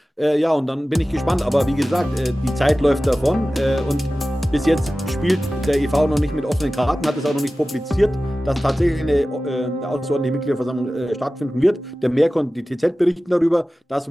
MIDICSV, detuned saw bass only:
0, 0, Header, 1, 2, 480
1, 0, Start_track
1, 0, Tempo, 434783
1, 1050, Time_signature, 4, 2, 24, 8
1, 15500, End_track
2, 0, Start_track
2, 0, Title_t, "Detuned saw bass"
2, 0, Program_c, 0, 39
2, 1051, Note_on_c, 0, 36, 94
2, 1515, Note_off_c, 0, 36, 0
2, 1531, Note_on_c, 0, 43, 99
2, 2235, Note_off_c, 0, 43, 0
2, 2250, Note_on_c, 0, 36, 93
2, 3675, Note_off_c, 0, 36, 0
2, 3688, Note_on_c, 0, 37, 101
2, 4634, Note_off_c, 0, 37, 0
2, 4647, Note_on_c, 0, 36, 97
2, 4873, Note_off_c, 0, 36, 0
2, 4890, Note_on_c, 0, 36, 100
2, 5355, Note_off_c, 0, 36, 0
2, 5366, Note_on_c, 0, 43, 98
2, 6073, Note_off_c, 0, 43, 0
2, 6088, Note_on_c, 0, 36, 95
2, 6794, Note_off_c, 0, 36, 0
2, 8731, Note_on_c, 0, 36, 98
2, 10126, Note_off_c, 0, 36, 0
2, 15500, End_track
0, 0, End_of_file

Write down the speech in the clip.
Äh, ja, und dann bin ich gespannt. Aber wie gesagt, äh, die Zeit läuft davon äh, und bis jetzt spielt der EV noch nicht mit offenen Karten, hat es auch noch nicht publiziert, dass tatsächlich eine, äh, eine außerordentliche Mitgliederversammlung äh, stattfinden wird. Der Merk und die TZ berichten darüber, dass